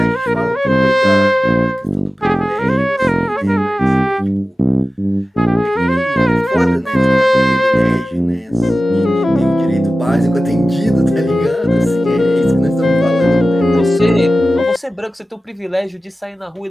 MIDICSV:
0, 0, Header, 1, 6, 480
1, 0, Start_track
1, 0, Tempo, 392413
1, 796, Time_signature, 2, 2, 24, 8
1, 18052, End_track
2, 0, Start_track
2, 0, Title_t, "Alto saxophone"
2, 0, Program_c, 0, 65
2, 0, Note_on_c, 0, 70, 76
2, 203, Note_on_c, 0, 72, 72
2, 221, Note_off_c, 0, 70, 0
2, 320, Note_on_c, 0, 70, 79
2, 338, Note_off_c, 0, 72, 0
2, 434, Note_off_c, 0, 70, 0
2, 441, Note_on_c, 0, 70, 80
2, 688, Note_on_c, 0, 73, 82
2, 706, Note_off_c, 0, 70, 0
2, 792, Note_on_c, 0, 72, 101
2, 810, Note_off_c, 0, 73, 0
2, 2236, Note_off_c, 0, 72, 0
2, 6557, Note_on_c, 0, 68, 82
2, 6675, Note_off_c, 0, 68, 0
2, 6699, Note_on_c, 0, 67, 62
2, 6816, Note_on_c, 0, 68, 75
2, 6835, Note_off_c, 0, 67, 0
2, 7057, Note_on_c, 0, 70, 101
2, 7076, Note_off_c, 0, 68, 0
2, 7193, Note_on_c, 0, 72, 77
2, 7211, Note_off_c, 0, 70, 0
2, 7300, Note_on_c, 0, 73, 77
2, 7318, Note_off_c, 0, 72, 0
2, 7539, Note_on_c, 0, 72, 83
2, 7557, Note_off_c, 0, 73, 0
2, 7671, Note_on_c, 0, 70, 74
2, 7690, Note_off_c, 0, 72, 0
2, 7908, Note_on_c, 0, 72, 79
2, 7926, Note_off_c, 0, 70, 0
2, 8006, Note_on_c, 0, 70, 86
2, 8025, Note_off_c, 0, 72, 0
2, 8129, Note_off_c, 0, 70, 0
2, 8134, Note_on_c, 0, 70, 65
2, 8241, Note_off_c, 0, 70, 0
2, 8385, Note_on_c, 0, 73, 74
2, 8504, Note_on_c, 0, 72, 97
2, 8522, Note_off_c, 0, 73, 0
2, 9935, Note_off_c, 0, 72, 0
2, 10541, Note_on_c, 0, 72, 61
2, 10635, Note_on_c, 0, 70, 80
2, 10653, Note_off_c, 0, 72, 0
2, 11072, Note_on_c, 0, 68, 80
2, 11091, Note_off_c, 0, 70, 0
2, 11302, Note_on_c, 0, 64, 75
2, 11320, Note_off_c, 0, 68, 0
2, 11443, Note_on_c, 0, 61, 54
2, 11461, Note_off_c, 0, 64, 0
2, 11506, Note_on_c, 0, 64, 73
2, 11524, Note_off_c, 0, 61, 0
2, 11828, Note_off_c, 0, 64, 0
2, 13545, Note_on_c, 0, 67, 69
2, 13796, Note_on_c, 0, 68, 83
2, 13814, Note_off_c, 0, 67, 0
2, 14018, Note_on_c, 0, 70, 71
2, 14037, Note_off_c, 0, 68, 0
2, 14285, Note_on_c, 0, 72, 74
2, 14303, Note_off_c, 0, 70, 0
2, 14496, Note_off_c, 0, 72, 0
2, 14503, Note_on_c, 0, 70, 74
2, 14718, Note_off_c, 0, 70, 0
2, 14739, Note_on_c, 0, 68, 82
2, 14881, Note_off_c, 0, 68, 0
2, 14901, Note_on_c, 0, 70, 85
2, 15339, Note_off_c, 0, 70, 0
2, 15682, Note_on_c, 0, 72, 93
2, 15922, Note_on_c, 0, 73, 86
2, 15940, Note_off_c, 0, 72, 0
2, 16151, Note_on_c, 0, 72, 93
2, 16169, Note_off_c, 0, 73, 0
2, 16402, Note_on_c, 0, 70, 78
2, 16420, Note_off_c, 0, 72, 0
2, 16652, Note_on_c, 0, 68, 94
2, 16671, Note_off_c, 0, 70, 0
2, 16879, Note_on_c, 0, 67, 84
2, 16898, Note_off_c, 0, 68, 0
2, 17109, Note_off_c, 0, 67, 0
2, 17116, Note_on_c, 0, 68, 86
2, 17339, Note_off_c, 0, 68, 0
2, 17344, Note_on_c, 0, 70, 97
2, 17832, Note_on_c, 0, 72, 99
2, 17851, Note_off_c, 0, 70, 0
2, 18052, Note_off_c, 0, 72, 0
2, 18052, End_track
3, 0, Start_track
3, 0, Title_t, "Trumpet"
3, 0, Program_c, 1, 56
3, 0, Note_on_c, 1, 70, 84
3, 186, Note_on_c, 1, 72, 88
3, 205, Note_off_c, 1, 70, 0
3, 327, Note_on_c, 1, 70, 95
3, 345, Note_off_c, 1, 72, 0
3, 428, Note_off_c, 1, 70, 0
3, 435, Note_on_c, 1, 70, 82
3, 681, Note_on_c, 1, 73, 90
3, 699, Note_off_c, 1, 70, 0
3, 830, Note_on_c, 1, 72, 107
3, 848, Note_off_c, 1, 73, 0
3, 2255, Note_off_c, 1, 72, 0
3, 2714, Note_on_c, 1, 68, 110
3, 2736, Note_on_c, 1, 67, 92
3, 2754, Note_off_c, 1, 68, 0
3, 2784, Note_on_c, 1, 68, 111
3, 2802, Note_off_c, 1, 67, 0
3, 2828, Note_on_c, 1, 67, 63
3, 2847, Note_off_c, 1, 68, 0
3, 2933, Note_on_c, 1, 68, 85
3, 2951, Note_off_c, 1, 67, 0
3, 3164, Note_on_c, 1, 70, 103
3, 3182, Note_off_c, 1, 68, 0
3, 3292, Note_on_c, 1, 72, 79
3, 3310, Note_off_c, 1, 70, 0
3, 3396, Note_on_c, 1, 73, 95
3, 3414, Note_off_c, 1, 72, 0
3, 3640, Note_off_c, 1, 73, 0
3, 3647, Note_on_c, 1, 72, 102
3, 3766, Note_on_c, 1, 70, 86
3, 3785, Note_off_c, 1, 72, 0
3, 4017, Note_on_c, 1, 68, 90
3, 4036, Note_off_c, 1, 70, 0
3, 4122, Note_on_c, 1, 73, 80
3, 4141, Note_off_c, 1, 68, 0
3, 4144, Note_off_c, 1, 73, 0
3, 4262, Note_on_c, 1, 70, 78
3, 4373, Note_on_c, 1, 68, 88
3, 4391, Note_off_c, 1, 70, 0
3, 4630, Note_on_c, 1, 67, 104
3, 4649, Note_off_c, 1, 68, 0
3, 5116, Note_off_c, 1, 67, 0
3, 6572, Note_on_c, 1, 68, 91
3, 6683, Note_off_c, 1, 68, 0
3, 6688, Note_on_c, 1, 67, 79
3, 6806, Note_on_c, 1, 68, 88
3, 6824, Note_off_c, 1, 67, 0
3, 7054, Note_on_c, 1, 70, 97
3, 7072, Note_off_c, 1, 68, 0
3, 7201, Note_on_c, 1, 72, 84
3, 7220, Note_off_c, 1, 70, 0
3, 7307, Note_on_c, 1, 73, 105
3, 7325, Note_off_c, 1, 72, 0
3, 7544, Note_on_c, 1, 72, 126
3, 7562, Note_off_c, 1, 73, 0
3, 7673, Note_on_c, 1, 70, 93
3, 7692, Note_off_c, 1, 72, 0
3, 7913, Note_on_c, 1, 72, 91
3, 7932, Note_off_c, 1, 70, 0
3, 8032, Note_on_c, 1, 70, 95
3, 8050, Note_off_c, 1, 72, 0
3, 8142, Note_off_c, 1, 70, 0
3, 8151, Note_on_c, 1, 70, 67
3, 8254, Note_off_c, 1, 70, 0
3, 8388, Note_on_c, 1, 73, 90
3, 8505, Note_on_c, 1, 72, 116
3, 8523, Note_off_c, 1, 73, 0
3, 9935, Note_off_c, 1, 72, 0
3, 18052, End_track
4, 0, Start_track
4, 0, Title_t, "French horn"
4, 0, Program_c, 2, 60
4, 10386, Note_on_c, 2, 61, 61
4, 11346, Note_on_c, 2, 60, 80
4, 11365, Note_off_c, 2, 61, 0
4, 12298, Note_on_c, 2, 61, 80
4, 12316, Note_off_c, 2, 60, 0
4, 13258, Note_on_c, 2, 60, 77
4, 13277, Note_off_c, 2, 61, 0
4, 14042, Note_off_c, 2, 60, 0
4, 14239, Note_on_c, 2, 61, 64
4, 15211, Note_on_c, 2, 60, 84
4, 15229, Note_off_c, 2, 61, 0
4, 16170, Note_on_c, 2, 61, 89
4, 16188, Note_off_c, 2, 60, 0
4, 17113, Note_off_c, 2, 61, 0
4, 17120, Note_on_c, 2, 61, 73
4, 17869, Note_off_c, 2, 61, 0
4, 18052, End_track
5, 0, Start_track
5, 0, Title_t, "Euphonium"
5, 0, Program_c, 3, 58
5, 10397, Note_on_c, 3, 53, 60
5, 11350, Note_on_c, 3, 52, 79
5, 11368, Note_off_c, 3, 53, 0
5, 12314, Note_off_c, 3, 52, 0
5, 12321, Note_on_c, 3, 53, 79
5, 13281, Note_on_c, 3, 52, 67
5, 13299, Note_off_c, 3, 53, 0
5, 14053, Note_off_c, 3, 52, 0
5, 14259, Note_on_c, 3, 53, 59
5, 15220, Note_on_c, 3, 52, 76
5, 15238, Note_off_c, 3, 53, 0
5, 16165, Note_on_c, 3, 53, 89
5, 16184, Note_off_c, 3, 52, 0
5, 17108, Note_off_c, 3, 53, 0
5, 17116, Note_on_c, 3, 53, 78
5, 17867, Note_off_c, 3, 53, 0
5, 18052, End_track
6, 0, Start_track
6, 0, Title_t, "Tuba"
6, 0, Program_c, 4, 58
6, 312, Note_on_c, 4, 34, 76
6, 577, Note_off_c, 4, 34, 0
6, 796, Note_on_c, 4, 36, 104
6, 1060, Note_off_c, 4, 36, 0
6, 1271, Note_on_c, 4, 43, 93
6, 1537, Note_off_c, 4, 43, 0
6, 1769, Note_on_c, 4, 34, 111
6, 2030, Note_off_c, 4, 34, 0
6, 2242, Note_on_c, 4, 31, 88
6, 2505, Note_off_c, 4, 31, 0
6, 2714, Note_on_c, 4, 29, 93
6, 2979, Note_off_c, 4, 29, 0
6, 3189, Note_on_c, 4, 36, 95
6, 3456, Note_off_c, 4, 36, 0
6, 3674, Note_on_c, 4, 29, 112
6, 3940, Note_off_c, 4, 29, 0
6, 4176, Note_on_c, 4, 43, 95
6, 4436, Note_off_c, 4, 43, 0
6, 4646, Note_on_c, 4, 36, 115
6, 4909, Note_off_c, 4, 36, 0
6, 5123, Note_on_c, 4, 43, 87
6, 5387, Note_off_c, 4, 43, 0
6, 5610, Note_on_c, 4, 36, 120
6, 5872, Note_off_c, 4, 36, 0
6, 6084, Note_on_c, 4, 43, 89
6, 6348, Note_off_c, 4, 43, 0
6, 6555, Note_on_c, 4, 34, 118
6, 6821, Note_off_c, 4, 34, 0
6, 7047, Note_on_c, 4, 41, 81
6, 7310, Note_off_c, 4, 41, 0
6, 7524, Note_on_c, 4, 34, 114
6, 7788, Note_off_c, 4, 34, 0
6, 8000, Note_on_c, 4, 41, 99
6, 8265, Note_off_c, 4, 41, 0
6, 8484, Note_on_c, 4, 36, 113
6, 8748, Note_off_c, 4, 36, 0
6, 8968, Note_on_c, 4, 36, 99
6, 9231, Note_off_c, 4, 36, 0
6, 9456, Note_on_c, 4, 34, 116
6, 9717, Note_off_c, 4, 34, 0
6, 9928, Note_on_c, 4, 41, 89
6, 10192, Note_off_c, 4, 41, 0
6, 10407, Note_on_c, 4, 34, 107
6, 10671, Note_off_c, 4, 34, 0
6, 10881, Note_on_c, 4, 43, 79
6, 11146, Note_off_c, 4, 43, 0
6, 11348, Note_on_c, 4, 36, 95
6, 11617, Note_off_c, 4, 36, 0
6, 11832, Note_on_c, 4, 43, 70
6, 12100, Note_off_c, 4, 43, 0
6, 12307, Note_on_c, 4, 34, 94
6, 12577, Note_off_c, 4, 34, 0
6, 12792, Note_on_c, 4, 34, 79
6, 13061, Note_off_c, 4, 34, 0
6, 13276, Note_on_c, 4, 36, 115
6, 13543, Note_off_c, 4, 36, 0
6, 13760, Note_on_c, 4, 41, 60
6, 14026, Note_off_c, 4, 41, 0
6, 14235, Note_on_c, 4, 34, 110
6, 14502, Note_off_c, 4, 34, 0
6, 14737, Note_on_c, 4, 35, 69
6, 14997, Note_off_c, 4, 35, 0
6, 15210, Note_on_c, 4, 36, 113
6, 15472, Note_off_c, 4, 36, 0
6, 15687, Note_on_c, 4, 33, 81
6, 15949, Note_off_c, 4, 33, 0
6, 16168, Note_on_c, 4, 34, 114
6, 16429, Note_off_c, 4, 34, 0
6, 16636, Note_on_c, 4, 41, 86
6, 16900, Note_off_c, 4, 41, 0
6, 17111, Note_on_c, 4, 34, 109
6, 17375, Note_off_c, 4, 34, 0
6, 17593, Note_on_c, 4, 41, 82
6, 17856, Note_off_c, 4, 41, 0
6, 18052, End_track
0, 0, End_of_file